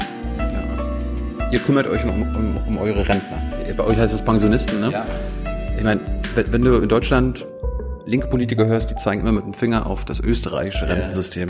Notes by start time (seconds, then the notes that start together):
Already playing: D#3 A#3 C4 D4 D#4 F4 A#4 D5 D6
0.00 G5, snare, closed hi-hat
0.23 A#1, closed hi-hat
0.36 B1 A3 B3 D4 E4 E5, kick, open hi-hat
0.42 E4 B4
0.62 closed hi-hat
0.78 D5 C#6, closed hi-hat
1.01 closed hi-hat
1.17 closed hi-hat
1.39 E5, kick, closed hi-hat
1.56 snare, closed hi-hat
1.78 closed hi-hat
1.95 C#2 E5, open hi-hat
2.18 closed hi-hat
2.34 closed hi-hat
2.57 kick, closed hi-hat
2.73 D2, closed hi-hat
2.86 closed hi-hat
2.95 D2, kick, closed hi-hat
3.12 F#5, snare, closed hi-hat
3.34 C#2, closed hi-hat
3.51 D1 D5, open hi-hat
3.73 closed hi-hat
3.86 E1 E3 G3 D4 E4 F#4 F#5, kick, closed hi-hat
3.92 F#4 A4
4.12 closed hi-hat
4.29 E5, closed hi-hat
4.42 E5
4.51 kick, closed hi-hat
4.67 D5, snare, closed hi-hat
4.90 closed hi-hat
5.06 F#1 D5, closed hi-hat
5.29 closed hi-hat
5.45 E5, closed hi-hat
5.68 kick, closed hi-hat
5.84 E1, closed hi-hat
6.07 E1, kick
6.23 F#1, snare, closed hi-hat
6.46 kick, closed hi-hat
6.61 G1 G3 D4 E4 F#4 B4 D6, kick, open hi-hat
6.85 closed hi-hat
6.96 closed hi-hat
7.01 A1, kick
7.09 closed hi-hat
7.24 closed hi-hat
7.40 C5, closed hi-hat
7.63 C2 B4, kick, closed hi-hat
7.79 F#6, cross-stick, closed hi-hat
8.02 closed hi-hat
8.18 A1 D5, closed hi-hat
8.41 A2, closed hi-hat
8.57 E5, closed hi-hat
8.80 kick, closed hi-hat
8.96 A1 G5, closed hi-hat
9.09 closed hi-hat
9.19 A1, kick, closed hi-hat
9.35 cross-stick, closed hi-hat
9.58 closed hi-hat
9.74 G1
9.96 closed hi-hat
10.13 A1, kick, closed hi-hat
10.36 closed hi-hat
10.52 D5, closed hi-hat
10.74 C2 E5, kick, closed hi-hat
10.91 cross-stick, closed hi-hat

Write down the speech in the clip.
Ja. Ihr kümmert euch um, um, um eure Rentner. Bei euch heißt es Pensionisten, ne? Ja. Ich meine, wenn, wenn du in Deutschland linke Politiker hörst, die zeigen immer mit dem Finger auf das österreichische Rentensystem.